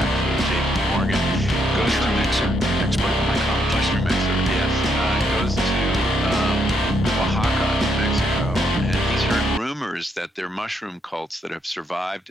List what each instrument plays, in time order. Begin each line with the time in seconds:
0.02 picked electric bass C1, distorted electric guitar C2 G2 C3, kick, open hi-hat
0.38 picked electric bass C#1, distorted electric guitar C#2 G#2 C#3, snare, open hi-hat
0.76 picked electric bass C1, distorted electric guitar C2 G2 C3, kick, open hi-hat
0.94 picked electric bass C1, distorted electric guitar C2 G2
1.12 picked electric bass F1, distorted electric guitar F2 C3 F3, snare, open hi-hat
1.31 picked electric bass C1, distorted electric guitar C2 G2
1.48 picked electric bass C1, distorted electric guitar C2 G2 C3, kick, open hi-hat
1.86 picked electric bass C#1, distorted electric guitar C#2 G#2 C#3, snare, open hi-hat
2.23 picked electric bass C1, distorted electric guitar C2 G2 C3, kick, open hi-hat
2.43 picked electric bass C1, distorted electric guitar C2 G2
2.61 picked electric bass F1, distorted electric guitar F2 C3 F3, snare, open hi-hat
2.80 picked electric bass C1, distorted electric guitar C2 G2
2.98 picked electric bass C1, distorted electric guitar C2 G2 C3, kick, open hi-hat
3.35 picked electric bass C#1, distorted electric guitar C#2 G#2 C#3, snare, open hi-hat
3.72 picked electric bass C1, distorted electric guitar C2 G2 C3, kick, open hi-hat
3.91 picked electric bass C1, distorted electric guitar C2 G2
4.09 picked electric bass F#1, distorted electric guitar F#2 C#3 F#3, snare, open hi-hat
4.46 picked electric bass C1, distorted electric guitar C2 G2 C3, kick, open hi-hat
4.83 picked electric bass C#1, distorted electric guitar C#2 G#2 C#3, snare, open hi-hat
5.20 picked electric bass C1, distorted electric guitar C2 G2 C3, kick, open hi-hat
5.39 picked electric bass C1, distorted electric guitar C2 G2
5.57 picked electric bass F#1, distorted electric guitar F#2 C#3 F#3, snare, open hi-hat
5.94 picked electric bass C1, distorted electric guitar C2 G2 C3, kick, open hi-hat
6.31 picked electric bass C#1, distorted electric guitar C#2 G#2 C#3, snare, open hi-hat
6.68 picked electric bass C1, distorted electric guitar C2 G2 C3, kick, open hi-hat
6.88 picked electric bass C1, distorted electric guitar C2 G2
7.05 picked electric bass F1, distorted electric guitar F2 C3 F3, snare, open hi-hat
7.25 picked electric bass C1, distorted electric guitar C2 G2
7.43 picked electric bass C1, distorted electric guitar C2 G2 C3, kick, open hi-hat
7.81 picked electric bass C#1, distorted electric guitar C#2 G#2 C#3, snare, open hi-hat
8.18 picked electric bass C1, distorted electric guitar C2 G2 C3, kick, open hi-hat
8.37 picked electric bass C1, distorted electric guitar C2 G2
8.55 picked electric bass F1, distorted electric guitar F2 C3 F3, snare, open hi-hat
8.75 picked electric bass C1, distorted electric guitar C2 G2
8.93 picked electric bass C1, distorted electric guitar C2 G2 C3, kick, open hi-hat
9.30 picked electric bass C#1, distorted electric guitar C#2 G#2 C#3, snare, open hi-hat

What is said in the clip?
actually at J.P. Morgan, goes mushroom to, expert, expert, a mycologist, mushroom expert, yes, uh, goes to um, Oaxaca in Mexico, and he's heard rumors that there are mushroom cults that have survived